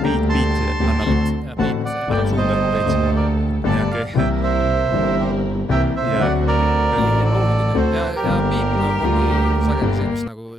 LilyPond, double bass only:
\new Staff \with { instrumentName = "Double bass" } { \clef bass \time 4/4 \key g \minor \tempo 4 = 116 d,4. d,8 d,8 r8 a,,8 r8 | g,,4. d,4. g,,8 r8 | c,4. g,,4. c,8 c,8 | d,4. a,,4. d,8 r8 |
g,,4. d,4. g,,8 r8 | }